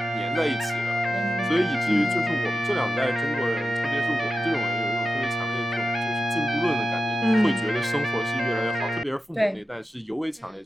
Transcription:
Already playing: A#2 A#3
0.00 F5
0.35 G5
0.60 G5 A#5
0.70 F5
1.05 C5
1.39 D5
1.57 G5
1.75 F5
2.27 D#5
2.45 D5
2.97 C5
3.02 A#4
3.06 C5
3.15 A#4
3.34 A#4 C5
3.57 G#4
3.61 A#4
3.84 D#5
4.19 D5
4.31 G#5
4.37 G5
4.54 F5
5.06 D#5
5.23 D5
5.73 F5 G5
5.94 G#5
6.48 G5
6.64 G#5
7.34 A#4
7.69 C5
7.76 D5
7.84 C5
8.05 D5
8.39 C5
8.75 A#4
8.80 G#4
8.89 A#4

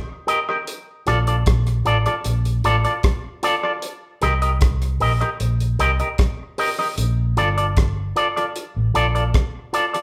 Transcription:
0.27 G4 A#4 D#5, closed hi-hat
0.49 G4 A#4 D#5
0.67 closed hi-hat
1.07 A#1 F4 A4 D5, cross-stick, closed hi-hat
1.27 F4 A4 D5, closed hi-hat
1.46 A#1, kick, cross-stick, closed hi-hat
1.67 closed hi-hat
1.85 A1 F4 A4 D5, closed hi-hat
2.06 F4 A4 D5, closed hi-hat
2.25 A#1, closed hi-hat
2.45 closed hi-hat
2.64 A1 F4 A4 D5, closed hi-hat
2.85 F4 A4 D5, closed hi-hat
3.03 kick, cross-stick, closed hi-hat
3.43 F4 A4 D5, closed hi-hat
3.63 F4 A4 D5
3.82 closed hi-hat
4.22 C2 G4 A#4 D#5, cross-stick, closed hi-hat
4.42 G4 A#4 D#5, closed hi-hat
4.61 C2, kick, cross-stick, closed hi-hat
4.82 closed hi-hat
5.00 A#1 G4 A#4 D#5, open hi-hat
5.21 G4 A#4 D#5, closed hi-hat
5.40 A#1, closed hi-hat
5.60 closed hi-hat
5.79 C2 G4 A#4 D#5, closed hi-hat
6.00 G4 A#4 D#5, closed hi-hat
6.18 kick, cross-stick, closed hi-hat
6.58 G4 A#4 D#5, open hi-hat
6.79 G4 A#4 D#5
6.98 A#1, closed hi-hat
7.37 G1 F4 A4 D5, closed hi-hat
7.58 F4 A4 D5, closed hi-hat
7.77 kick, cross-stick, closed hi-hat
8.16 F4 A4 D5, closed hi-hat
8.36 F4 A4 D5, closed hi-hat
8.56 closed hi-hat
8.76 A1
8.94 A#1 F4 A4 D5, closed hi-hat
9.15 F4 A4 D5, closed hi-hat
9.34 kick, cross-stick, closed hi-hat
9.73 F4 A4 D5, closed hi-hat
9.94 F4 A4 D5, closed hi-hat

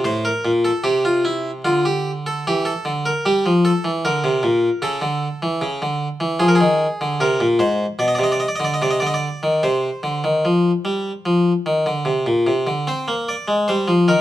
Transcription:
0.04 A2 C5
0.25 A#4
0.45 A#2
0.65 A4
0.84 C3 G4
1.05 F4
1.25 E4
1.65 D3 F4
1.85 G4
2.26 A4
2.47 E3 G4
2.65 A4
2.85 D3
3.06 A#4
3.26 G3 G4
3.46 F3
3.65 A4
3.84 E3
4.05 D3 A#4
4.24 C3
4.43 A#2
4.82 C#3 A4
5.02 D3
5.42 E3
5.61 C#3
5.82 D3
6.20 E3
6.40 F3 G#4
6.48 A#4
6.55 G#4
6.61 D#3
7.01 D3
7.20 C3 A#4
7.40 A#2
7.59 G#2 C5
7.99 B2 D5
8.08 D#5
8.15 C3 D5
8.24 D#5
8.32 D5
8.40 D#5
8.48 D5
8.56 D#5
8.60 D3
8.64 D5
8.74 D#5
8.82 C3 D5
8.91 D#5
9.00 D3 D5
9.07 D#5
9.14 D5
9.43 D#3
9.63 C3 C5
10.03 D3
10.24 D#3
10.45 F3
10.85 G3
11.26 F3
11.66 D#3
11.86 D3
12.05 C3
12.26 A#2
12.47 C3
12.67 D3
12.87 C4 C5
13.08 A#3
13.29 D5
13.48 G#3
13.68 G3 C5
13.88 F3
14.08 D#3 A#4

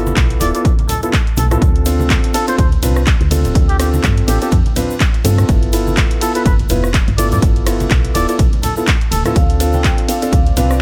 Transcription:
Already playing: G1 B3 E4 F4 A4
0.06 high conga, shaker
0.17 B1, kick, clap, closed hi-hat, shaker
0.30 closed hi-hat
0.41 D1 B3 E4 F4 A4 D5, open hi-hat, shaker
0.54 B3 E4 F4 A4 D5, closed hi-hat, shaker
0.65 kick, closed hi-hat, shaker
0.79 closed hi-hat, high conga
0.89 A4, open hi-hat, low conga, shaker
1.03 B3 E4 F4 A4, closed hi-hat, shaker
1.13 kick, clap, closed hi-hat, shaker
1.27 closed hi-hat
1.37 B1 A4, open hi-hat, high conga, shaker
1.51 B3 E4 F4 A4, cross-stick, closed hi-hat, low conga, shaker
1.62 D2 C4 D4 F4 A4, kick, closed hi-hat, shaker
1.76 closed hi-hat
1.85 C4 D4 F4 A4, open hi-hat, ride, shaker
2.00 high conga, shaker
2.10 kick, clap, closed hi-hat, shaker
2.24 closed hi-hat
2.34 C4 D4 F4 A4, open hi-hat, ride, shaker
2.48 C4 D4 F4 A4 C5, closed hi-hat, shaker
2.58 D2 C5, kick, closed hi-hat, shaker
2.72 closed hi-hat, high conga
2.83 C2 C4 D4 F4 B4, open hi-hat, ride, low conga, shaker
2.96 cross-stick, shaker
3.07 kick, clap, closed hi-hat, shaker
3.21 D2, closed hi-hat
3.31 C4 D4 F4 A4, open hi-hat, ride, high conga, shaker
3.45 D1, closed hi-hat, low conga, shaker
3.55 D2 C4 D4 F4 A4, kick, closed hi-hat, shaker
3.69 G4, closed hi-hat
3.79 C4 D4 F4 G4 A4, cross-stick, open hi-hat, ride, shaker
3.94 high conga, shaker
4.04 G2, kick, clap, closed hi-hat, shaker
4.18 closed hi-hat
4.28 A1 C4 D4 F4 G4 A4, open hi-hat, ride, shaker
4.41 C4 D4 F4 G4 A4, closed hi-hat, shaker
4.52 F2, kick, closed hi-hat, shaker
4.66 closed hi-hat, high conga
4.76 C4 D4 F4 B4, open hi-hat, ride, low conga, shaker
4.90 shaker
5.00 kick, clap, closed hi-hat, shaker
5.14 closed hi-hat
5.24 G2 C4 D4 F4 A4, open hi-hat, ride, high conga, shaker
5.38 cross-stick, closed hi-hat, low conga, shaker
5.49 G1 B3 E4 F4 A4, kick, closed hi-hat, shaker
5.63 closed hi-hat
5.73 B3 E4 F4 A4, open hi-hat, ride, shaker
5.87 high conga, shaker
5.97 kick, clap, closed hi-hat, shaker
6.11 closed hi-hat
6.21 B3 E4 F4 A4, open hi-hat, ride, shaker
6.35 B3 E4 F4 A4 B4, closed hi-hat, shaker
6.46 G1 B4, kick, closed hi-hat, shaker
6.59 closed hi-hat, high conga
6.69 F1 B3 E4 F4 B4, open hi-hat, ride, low conga, shaker
6.84 cross-stick, shaker
6.94 kick, clap, closed hi-hat, shaker
7.08 G1, closed hi-hat
7.18 B3 E4 F4 A4 D5, open hi-hat, ride, high conga, shaker
7.32 G2 D5, closed hi-hat, low conga, shaker
7.42 G1 B3 E4 F4 A4, kick, closed hi-hat, shaker
7.56 closed hi-hat
7.66 B3 E4 F4 A4, cross-stick, open hi-hat, ride, shaker
7.80 closed hi-hat, high conga, shaker
7.90 B1, kick, clap, closed hi-hat, shaker
8.05 closed hi-hat
8.15 D1 B3 E4 F4 A4 D5, open hi-hat, ride, shaker
8.29 B3 E4 F4 A4 D5, closed hi-hat, shaker
8.39 B1, kick, closed hi-hat, shaker
8.53 closed hi-hat, high conga
8.63 A4, open hi-hat, ride, low conga, shaker
8.77 B3 E4 F4 A4, shaker
8.87 kick, clap, closed hi-hat, shaker
9.01 closed hi-hat
9.11 D1 A4, open hi-hat, ride, high conga, shaker
9.25 B3 E4 F4 A4, cross-stick, closed hi-hat, low conga, shaker
9.36 D2 C4 D4 F4 D5 F5, kick, closed hi-hat, shaker
9.50 closed hi-hat
9.60 C4 D4 F4 A4, open hi-hat, ride, shaker
9.73 G5, high conga, shaker
9.84 kick, clap, closed hi-hat, shaker
9.98 closed hi-hat
10.08 C4 D4 F4 A4 F5, open hi-hat, ride, shaker
10.22 C4 D4 F4 A4, closed hi-hat, shaker
10.32 D2, kick, closed hi-hat, shaker
10.46 closed hi-hat, high conga
10.57 C2 C4 D4 F4 B4 F5, open hi-hat, ride, low conga, shaker
10.70 cross-stick, shaker

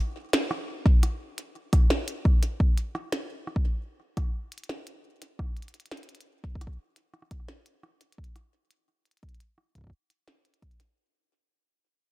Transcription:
0.33 snare, closed hi-hat
0.51 cross-stick
0.86 kick
1.03 cross-stick, closed hi-hat
1.38 closed hi-hat
1.73 kick, cross-stick, closed hi-hat
1.90 snare
2.08 closed hi-hat
2.25 kick, cross-stick
2.43 closed hi-hat
2.60 kick
2.78 closed hi-hat
2.95 cross-stick
3.12 snare, closed hi-hat
3.47 cross-stick
3.56 kick
4.17 kick, cross-stick, closed hi-hat
4.52 closed hi-hat
4.58 closed hi-hat
4.64 closed hi-hat
4.69 cross-stick, snare
4.87 closed hi-hat
5.22 closed hi-hat
5.39 kick, cross-stick
5.57 closed hi-hat
5.62 closed hi-hat
5.68 closed hi-hat
5.74 closed hi-hat
5.80 closed hi-hat
5.86 closed hi-hat
5.91 cross-stick, snare, closed hi-hat
5.97 closed hi-hat
6.03 closed hi-hat
6.09 closed hi-hat
6.15 closed hi-hat
6.21 closed hi-hat
6.44 kick
6.55 kick
6.61 cross-stick, closed hi-hat
6.67 kick
6.96 closed hi-hat
7.14 cross-stick
7.22 cross-stick
7.31 kick, cross-stick, closed hi-hat
7.40 cross-stick
7.48 snare
7.66 closed hi-hat
7.83 cross-stick
8.01 closed hi-hat
8.12 closed hi-hat
8.18 kick
8.24 closed hi-hat
8.36 cross-stick, closed hi-hat
8.71 closed hi-hat
9.05 closed hi-hat
9.11 closed hi-hat
9.17 closed hi-hat
9.23 kick, closed hi-hat
9.29 closed hi-hat
9.35 closed hi-hat
9.40 closed hi-hat
9.58 cross-stick
9.75 kick, closed hi-hat
9.78 kick
9.81 kick
9.84 kick
9.87 kick
9.90 kick
10.10 closed hi-hat
10.28 cross-stick, snare
10.45 closed hi-hat
10.54 closed hi-hat
10.62 kick, closed hi-hat
10.71 closed hi-hat
10.80 closed hi-hat

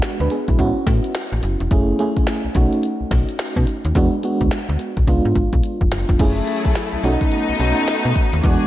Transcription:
Already playing: G#3 B3 D4 F#4
0.02 F#4, snare, closed hi-hat
0.20 D2 D4 B4
0.30 B3 G#4, closed hi-hat
0.48 B1 G#3 E4, kick, closed hi-hat
0.59 A1 B3 C#4 E4 F#4, kick, closed hi-hat
0.87 A2, kick, snare, closed hi-hat
1.04 closed hi-hat
1.15 snare, closed hi-hat
1.32 A1
1.43 F#1, closed hi-hat
1.60 E1, closed hi-hat
1.71 F#1 A3 C#4 E4 G#4, kick, closed hi-hat
1.99 A3 C#4 E4 G#4, closed hi-hat
2.17 B1, kick, closed hi-hat
2.27 snare, closed hi-hat
2.45 B1
2.55 B1 A3 C#4 D#4 F#4, kick, closed hi-hat
2.73 closed hi-hat
2.83 closed hi-hat
3.01 B1
3.11 B1, kick, snare, closed hi-hat
3.29 closed hi-hat
3.39 snare, closed hi-hat
3.56 B2, kick
3.67 closed hi-hat
3.85 D#2, closed hi-hat
3.95 E2 G#3 B3 D4 F#4, kick, closed hi-hat
4.23 G#3 B3 D4 F#4, closed hi-hat
4.41 D2, kick, closed hi-hat
4.51 snare, closed hi-hat
4.69 D2
4.79 closed hi-hat
4.97 B1, kick, closed hi-hat
5.07 C#2 G#3 B3 D4 F4, kick, closed hi-hat
5.25 G#2
5.35 G#1, kick, closed hi-hat
5.53 B1, kick, closed hi-hat
5.64 closed hi-hat
5.81 F1, kick
5.92 F#1, snare, closed hi-hat
6.09 F1, kick, closed hi-hat
6.19 F#1 F#3 A3 C#4 E4 G#4, kick, closed hi-hat, crash
6.47 closed hi-hat
6.65 B1, kick, closed hi-hat
6.75 snare, closed hi-hat
6.93 B1
7.03 B1 A3 B3 C#4 D#4 F#4, open hi-hat
7.21 kick, closed hi-hat
7.32 closed hi-hat
7.49 B1
7.60 B1 A3 C#4 D#4 F#4, closed hi-hat
7.77 closed hi-hat
7.88 snare, closed hi-hat
8.05 B2
8.16 kick, closed hi-hat
8.33 D#2, closed hi-hat
8.44 E2 E3 G#3 B3 D4 F#4 G#4, kick, closed hi-hat

